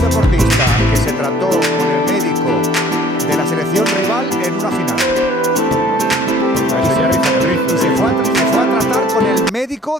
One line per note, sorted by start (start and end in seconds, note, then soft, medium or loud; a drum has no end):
0.00 0.30 E2 medium
0.00 1.03 C3 medium
0.00 0.20 A3 medium
0.00 1.03 A3 medium
0.00 0.20 C4 medium
0.00 0.20 E4 medium
0.00 0.21 G4 medium
0.00 1.03 G4 medium
0.00 0.21 B4 medium
0.11 open hi-hat soft
0.11 cabasa soft
0.23 kick loud
0.23 high bongo medium
0.23 high conga medium
0.38 0.56 A1 medium
0.38 0.50 A3 medium
0.38 0.51 C4 medium
0.38 0.51 E4 medium
0.38 0.51 G4 medium
0.38 0.51 B4 loud
0.38 open hi-hat soft
0.38 cabasa medium
0.51 clap loud
0.51 open hi-hat medium
0.51 high bongo medium
0.51 cabasa medium
0.67 1.00 A1 loud
0.67 kick medium
0.67 open hi-hat soft
0.67 high conga medium
0.67 cabasa soft
0.78 1.04 A3 medium
0.78 1.04 C4 medium
0.78 1.04 E4 medium
0.78 1.05 G4 medium
0.78 1.05 B4 loud
0.95 open hi-hat soft
0.95 high bongo medium
0.95 cabasa medium
1.06 5.52 E3 medium
1.06 1.47 B3 medium
1.06 1.47 D4 medium
1.06 5.52 D4 medium
1.06 1.47 E4 medium
1.06 1.47 G4 medium
1.06 5.52 G4 medium
1.06 3.01 A4 loud
1.06 1.48 B4 medium
1.06 cabasa soft
1.24 cabasa soft
1.50 1.75 B3 medium
1.50 1.75 D4 medium
1.50 1.75 E4 medium
1.50 1.76 G4 medium
1.50 1.76 D5 medium
1.50 cabasa medium
1.63 clap medium
1.63 cabasa soft
1.78 2.03 B3 medium
1.78 2.03 D4 medium
1.78 2.03 E4 medium
1.78 2.04 G4 medium
1.78 2.04 B4 medium
1.78 cabasa soft
2.06 2.44 B3 medium
2.06 2.44 D4 medium
2.06 2.45 E4 medium
2.06 2.45 G4 medium
2.06 2.45 B4 medium
2.06 cabasa medium
2.20 cabasa soft
2.36 cabasa soft
2.47 2.87 B3 medium
2.47 2.87 D4 medium
2.47 2.88 E4 medium
2.47 2.88 G4 medium
2.47 2.88 B4 medium
2.64 cabasa medium
2.75 clap medium
2.75 cabasa soft
2.91 3.28 B3 medium
2.91 3.29 D4 medium
2.91 3.29 E4 medium
2.91 3.29 G4 medium
2.91 3.29 B4 medium
2.91 cabasa soft
3.20 cabasa medium
3.31 3.71 B3 medium
3.31 3.71 D4 medium
3.31 3.72 E4 medium
3.31 3.72 G4 medium
3.31 3.72 B4 medium
3.31 cabasa medium
3.48 cabasa soft
3.74 3.99 B3 medium
3.74 3.99 D4 medium
3.74 3.99 E4 medium
3.74 4.00 G4 medium
3.74 4.00 D5 medium
3.74 cabasa medium
3.87 clap medium
3.87 cabasa soft
4.02 4.27 B3 medium
4.02 4.28 D4 medium
4.02 4.28 E4 medium
4.02 4.28 G4 medium
4.02 4.28 B4 medium
4.02 cabasa soft
4.30 4.68 B3 medium
4.30 4.69 D4 medium
4.30 4.69 E4 medium
4.30 4.69 G4 medium
4.30 4.69 B4 medium
4.30 cabasa medium
4.44 cabasa soft
4.60 cabasa soft
4.71 5.11 B3 medium
4.71 5.12 D4 medium
4.71 5.12 E4 medium
4.71 5.12 G4 medium
4.71 5.12 B4 medium
4.88 cabasa medium
4.99 5.30 C5 loud
4.99 clap medium
4.99 cabasa soft
5.15 5.52 B3 medium
5.15 5.53 D4 medium
5.15 5.53 E4 medium
5.15 5.53 G4 medium
5.15 5.53 B4 medium
5.15 cabasa soft
5.29 5.56 B4 medium
5.44 cabasa medium
5.55 9.49 G3 medium
5.55 5.96 A3 medium
5.55 5.96 C4 medium
5.55 9.49 C4 medium
5.55 5.96 E4 medium
5.55 5.96 G4 medium
5.55 9.49 A4 medium
5.55 6.43 A4 loud
5.55 5.96 B4 medium
5.55 cabasa medium
5.71 high bongo medium
5.71 high conga medium
5.71 cabasa soft
5.99 6.24 A3 medium
5.99 6.24 C4 medium
5.99 6.24 E4 medium
5.99 6.25 G4 medium
5.99 6.25 C5 medium
5.99 high bongo soft
5.99 cabasa medium
6.11 clap medium
6.11 high conga medium
6.11 cabasa medium
6.27 6.52 A3 medium
6.27 6.52 C4 medium
6.27 6.52 E4 medium
6.27 6.52 G4 medium
6.27 6.52 B4 medium
6.27 cabasa soft
6.40 6.69 G4 medium
6.40 high bongo medium
6.55 6.93 A3 medium
6.55 6.93 C4 medium
6.55 6.93 E4 medium
6.55 6.94 G4 medium
6.55 6.94 B4 medium
6.55 high conga medium
6.55 cabasa medium
6.67 7.21 E4 medium
6.67 high bongo soft
6.67 cabasa soft
6.83 low conga medium
6.83 cabasa soft
6.95 7.36 A3 medium
6.95 7.36 C4 medium
6.95 7.36 E4 medium
6.95 7.36 G4 medium
6.95 7.37 B4 medium
6.95 high conga medium
7.11 high bongo medium
7.11 low conga medium
7.11 cabasa medium
7.24 7.55 C5 medium
7.24 clap medium
7.24 cabasa medium
7.40 7.77 A3 medium
7.40 7.77 C4 medium
7.40 7.78 E4 medium
7.40 7.78 G4 medium
7.40 7.78 B4 medium
7.40 high bongo soft
7.40 high conga medium
7.40 cabasa soft
7.52 7.83 B4 medium
7.52 low conga medium
7.69 cabasa medium
7.80 8.20 A3 medium
7.80 8.20 C4 medium
7.80 8.21 E4 medium
7.80 8.21 G4 medium
7.80 7.99 A4 medium
7.80 8.21 B4 medium
7.80 high bongo medium
7.80 cabasa soft
7.96 8.09 G4 medium
7.96 high conga medium
7.96 cabasa soft
8.07 8.40 G4 medium
8.07 high bongo soft
8.07 low conga medium
8.24 8.48 A3 medium
8.24 8.48 C4 medium
8.24 8.49 E4 medium
8.24 8.49 G4 medium
8.24 8.49 C5 medium
8.24 cabasa medium
8.36 8.55 E4 medium
8.36 clap medium
8.36 high conga medium
8.36 cabasa soft
8.52 8.76 A3 medium
8.52 8.77 C4 medium
8.52 8.77 E4 medium
8.52 8.65 F4 medium
8.52 8.77 G4 medium
8.52 8.77 B4 medium
8.52 high bongo medium
8.52 cabasa soft
8.66 8.91 G4 medium
8.80 9.18 A3 medium
8.80 9.18 C4 medium
8.80 9.18 E4 medium
8.80 9.18 G4 medium
8.80 9.18 B4 medium
8.80 high bongo soft
8.80 high conga medium
8.80 cabasa medium
8.93 9.49 A4 medium
8.93 cabasa soft
9.09 cabasa soft
9.20 9.49 A3 medium
9.20 9.49 C4 medium
9.20 9.49 E4 medium
9.20 9.49 G4 medium
9.20 9.49 B4 medium
9.20 high bongo medium
9.20 high conga medium
9.37 cabasa medium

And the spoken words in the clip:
deportista que se trató con el médico de la selección rival en una final. Eso Y- ya rizar el rizo. Y ¿eh, se, fue a se fue a tratar con el médico